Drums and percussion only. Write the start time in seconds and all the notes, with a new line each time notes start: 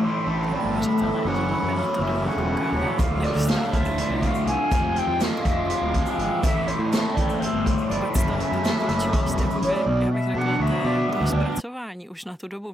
2.99 kick, closed hi-hat, shaker
3.24 snare, closed hi-hat
3.48 snare, closed hi-hat, shaker
3.73 kick, closed hi-hat, shaker
3.85 shaker
3.98 closed hi-hat
4.22 kick, closed hi-hat
4.35 shaker
4.47 closed hi-hat
4.71 kick, closed hi-hat, shaker
4.96 closed hi-hat
5.20 snare, closed hi-hat, shaker
5.45 kick, closed hi-hat, shaker
5.70 closed hi-hat
5.94 kick, closed hi-hat
6.06 shaker
6.19 closed hi-hat
6.43 kick, closed hi-hat, shaker
6.68 closed hi-hat
6.92 snare, closed hi-hat, shaker
7.17 kick, closed hi-hat, shaker
7.29 shaker
7.42 closed hi-hat
7.66 kick, closed hi-hat
7.78 shaker
7.91 closed hi-hat
8.15 kick, closed hi-hat, shaker
8.40 closed hi-hat, shaker
8.53 shaker
8.65 snare, closed hi-hat, shaker
8.77 shaker
8.89 snare, closed hi-hat, shaker
9.01 shaker
9.13 kick, closed hi-hat, shaker
9.38 kick, closed hi-hat
9.50 shaker
9.62 closed hi-hat
9.75 shaker